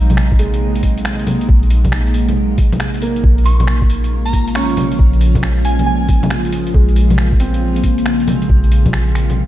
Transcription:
Already playing: A#1 C3 F#3 G#3 A#3 C4 D#4
0.10 closed hi-hat, low bongo
0.17 finger snap
0.32 kick
0.39 G#3, open hi-hat
0.54 closed hi-hat
0.75 open hi-hat
0.83 kick, open hi-hat
0.97 closed hi-hat
1.05 finger snap
1.19 closed hi-hat
1.27 open hi-hat, low bongo
1.41 closed hi-hat
1.49 A#1, kick
1.63 closed hi-hat
1.70 open hi-hat
1.85 kick, closed hi-hat, low bongo
1.92 finger snap
2.07 closed hi-hat
2.14 open hi-hat
2.29 closed hi-hat, low bongo
2.58 kick, open hi-hat
2.72 closed hi-hat, low bongo
2.80 finger snap
2.94 closed hi-hat
3.02 A#3, open hi-hat
3.16 closed hi-hat
3.24 A#1 C#3 F3 G#3 F4, kick
3.38 closed hi-hat
3.45 C#6, open hi-hat
3.60 closed hi-hat, low bongo
3.68 finger snap
3.82 kick
3.90 open hi-hat
4.04 closed hi-hat
4.25 A#5, open hi-hat
4.33 kick, open hi-hat
4.48 closed hi-hat
4.55 C#4 C#6, finger snap
4.69 closed hi-hat
4.77 open hi-hat, low bongo
4.92 closed hi-hat
4.99 A#1, kick
5.13 closed hi-hat
5.21 open hi-hat
5.35 kick, closed hi-hat, low bongo
5.43 finger snap
5.65 G#5, open hi-hat
5.79 closed hi-hat, low bongo
5.86 G#5
6.09 kick, open hi-hat
6.23 closed hi-hat, low bongo
6.30 finger snap
6.45 closed hi-hat
6.52 open hi-hat
6.67 closed hi-hat
6.74 A#1 G#3, kick
6.89 closed hi-hat
6.96 open hi-hat
7.10 closed hi-hat, low bongo
7.18 finger snap
7.32 kick
7.40 C4, open hi-hat
7.54 closed hi-hat
7.76 open hi-hat
7.84 kick, open hi-hat
7.98 closed hi-hat
8.06 finger snap
8.20 closed hi-hat
8.27 open hi-hat, low bongo
8.42 closed hi-hat
8.49 A#1, kick
8.64 closed hi-hat
8.72 open hi-hat
8.86 kick, closed hi-hat, low bongo
8.93 finger snap
9.15 finger snap, open hi-hat
9.30 closed hi-hat, low bongo

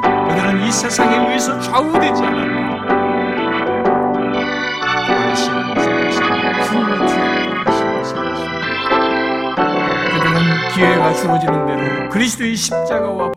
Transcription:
0.03 G1 G2 G3 A3 B3 D4 F#4 G4
0.33 B1
0.52 B1
0.81 A1
0.98 G1 F#3 A3 B3 D4 F#4 A4
1.47 B1
1.94 G1 G2 A#3 D4 F#4 G4
1.99 B3
2.22 F#1 G3 A3 B3
2.42 B1
2.71 G1
2.89 F#1 B3 D4 F#4 G4
3.37 F1 F#3 A3 B3 E4 A4
3.66 F#1 F#4 B4
3.84 G1 G2 A3 D4 F#4 G4
3.89 B3
4.14 B1 G3 A3 B3
4.33 D2 D4 F#4 B4
4.82 B1 D4 A4 F#5
5.08 B3 D4 F#4 G4
5.29 F#1 B3 D4 G4
5.75 E1 E3 F#3 G#3 B3 D4 E4 F#4 G#4
6.06 F#1
6.25 G#1 G#4
6.53 B1 D4 G#4 B4
6.72 D2
7.00 B3 D4 E4 F#4
7.19 G#1
7.66 A1 A2 C3 G3 C4 E4 G4 A4 B4
7.95 C2
8.14 E2 E4 G4 B4
8.62 G1 C4 E4 A4
8.90 C4 E4 G4 A4
9.10 C#2 C4 E4 G4
9.57 D2 D3 E3 F#3 C4 D4 F#4 A4
9.86 C2
10.05 A1 B4
10.35 F#4 A4 C5
10.53 B1
10.81 E3 F#3 C4 D4 F#4 B4
11.00 A1 A5
11.29 F#5
11.47 D2 D3 C4 D4 G4 A4
11.77 B1 E3 G3 C4
11.95 C2
12.43 E2
12.71 B4 E5
12.90 F#1 A4 D5
13.19 G4 C5

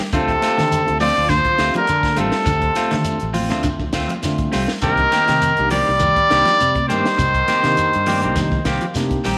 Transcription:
0.12 D2 C3 D3 A3 C4 D4 F4 A4, kick, closed hi-hat, low conga, shekere
0.28 kick, closed hi-hat, shekere
0.42 A3 C4 F4, snare, closed hi-hat, high conga, shekere
0.58 D3 D#3, snare, closed hi-hat, high conga, shekere
0.72 closed hi-hat, shekere
0.85 D2 A3 C4 D4 F4, closed hi-hat, shekere
1.00 F3 A3 C4 F4 D5, open hi-hat, high conga, shekere
1.16 D2 C4 F4, shekere
1.29 D3 F3 C5, kick, snare, closed hi-hat, high conga, shekere
1.44 muted fingered electric bass stroke, kick, closed hi-hat, low conga, shekere
1.58 D2 A3 C4 D4 F4 G4, snare, closed hi-hat, shekere
1.74 D3 F3 A#4, muted fingered electric bass stroke, closed hi-hat, high conga, shekere
1.87 D3, closed hi-hat, shekere
2.03 kick, snare, closed hi-hat, high conga, shekere
2.16 A1 C3 G3 A3 C4 D4 F4 A4, closed hi-hat, high conga, shekere
2.32 snare, closed hi-hat, shekere
2.46 D2 D3, kick, closed hi-hat, low conga, shekere
2.62 kick, closed hi-hat, shekere
2.75 A3 C4 F4, muted fingered electric bass stroke, snare, closed hi-hat, high conga, shekere
2.91 D3 D#3 A3 C4 D4 F4, snare, closed hi-hat, high conga, shekere
3.04 closed hi-hat, shekere
3.20 A1, closed hi-hat, shekere
3.33 F3 C4 F4, open hi-hat, high conga, shekere
3.49 D2 A3 C4 D4 F4, snare, closed hi-hat, low conga, shekere
3.63 D3, kick, closed hi-hat, high conga, shekere
3.79 kick, low conga, shekere
3.93 D2 A3 C4 F4, kick, snare, closed hi-hat, shekere
4.08 F3, closed hi-hat, high conga, shekere
4.23 D3 A3 C4 D4 F4, snare, closed hi-hat, shekere
4.38 kick, closed hi-hat, high conga, shekere
4.52 C2 G3 A3 C4 F4, snare, open hi-hat, shekere
4.68 snare, shekere
4.82 C2 D#3 A#3 C4 D4 D#4 G4 A#4, muted clean electric guitar stroke, kick, closed hi-hat, low conga, shekere
4.97 kick, closed hi-hat, shekere
5.11 D#3 A#3 C4 G4, snare, closed hi-hat, high conga, shekere
5.28 C3 D#3 A#3 C4 G4, snare, closed hi-hat, high conga, shekere
5.42 closed hi-hat, shekere
5.57 C2 A#3 D4 D#4 G4, closed hi-hat, shekere
5.70 D#3 F3 G3 A#3 C4 G4 D5, open hi-hat, high conga, shekere
5.87 C2, low conga, shekere
6.00 D#3, kick, closed hi-hat, high conga, shekere
6.16 kick, closed hi-hat, low conga, shekere
6.30 C2 D#3 A#3 C4 D4 D#4 G4, snare, closed hi-hat, shekere
6.45 F3, muted fingered electric bass stroke, snare, closed hi-hat, high conga, shekere
6.60 C3, closed hi-hat, shekere
6.75 kick, closed hi-hat, high conga, shekere
6.87 G2 D#3 G3 A#3 C4 D4 D#4 G4 C5, closed hi-hat, high conga, shekere
7.06 snare, closed hi-hat, shekere
7.18 C2 C3, kick, closed hi-hat, low conga, shekere
7.34 kick, closed hi-hat, shekere
7.48 D#3 A#3 C4 G4, muted fingered electric bass stroke, snare, closed hi-hat, high conga, shekere
7.63 C3 D#3 A#3 D4 D#4 G4, snare, closed hi-hat, shekere
7.77 closed hi-hat, shekere
7.93 G2, closed hi-hat, shekere
8.06 D#3 F3 A#3 C4 G4 D5, open hi-hat, high conga, shekere
8.22 C2 A#3 C4 D4 D#4 G4, closed hi-hat, low conga, shekere
8.36 D#3 D#5, kick, snare, closed hi-hat, high conga, shekere
8.51 kick, low conga, shekere
8.65 C2 D#3 A#3 C4 G4 F5, kick, snare, closed hi-hat, high conga, shekere
8.81 F3, closed hi-hat, shekere
8.94 C3 A#3 D4 D#4 G4 G5, snare, closed hi-hat, high conga, shekere
9.11 kick, closed hi-hat, shekere
9.24 A#1 D#3 G3 C4 G4 A#5, snare, open hi-hat, low conga, shekere

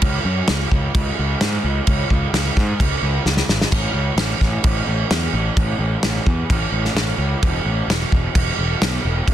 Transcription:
0.02 C#2, kick, crash
0.25 F#2
0.48 C#2, snare, crash
0.71 C#2, kick
0.95 C#2, kick, crash
1.19 C#2
1.41 G#2, snare, crash
1.64 C#2
1.87 C#2, kick, crash
2.10 C#2, kick
2.33 C#2, snare, crash
2.56 G#2, kick, snare
2.80 C#2, kick, crash
3.02 C#2
3.25 C#2, snare
3.37 snare
3.49 G#1, snare
3.61 snare
3.72 A1, kick, splash, crash
3.94 C#2
4.16 A1, snare, crash
4.41 A1, kick, snare
4.64 A1, kick, crash
4.87 A1
5.10 E2, snare, crash
5.33 A1
5.57 A1, kick, crash
5.79 A1
6.03 A1, snare, crash
6.26 E2, kick
6.50 A1, kick, crash
6.72 A1
6.85 snare
6.95 A1, snare, crash
7.18 C#2
7.43 E1, kick, crash
7.65 A1
7.88 E1, snare, crash
8.12 E1, kick
8.35 E1, kick, crash
8.58 E1
8.82 B1, snare, crash
9.05 E1
9.28 E1, kick, crash

